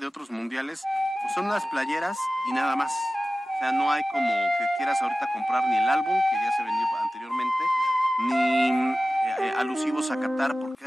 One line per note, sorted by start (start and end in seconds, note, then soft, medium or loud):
0.83 1.18 G5 medium
1.17 1.52 G#5 medium
1.50 2.16 A#5 medium
2.17 2.53 C6 medium
2.51 2.85 G5 medium
2.83 3.16 A#5 medium
3.15 3.47 G#5 medium
3.47 4.11 G5 medium
4.13 4.75 F5 medium
4.78 5.11 G5 medium
5.09 5.39 G#5 medium
5.40 6.02 G5 loud
6.04 6.37 G5 loud
6.35 6.66 G#5 loud
6.66 7.07 A#5 loud
7.29 8.33 C6 loud
8.31 8.69 F5 medium
8.68 9.40 G5 medium
9.38 9.76 G4 medium
9.75 10.12 D#4 medium
10.10 10.75 C4 medium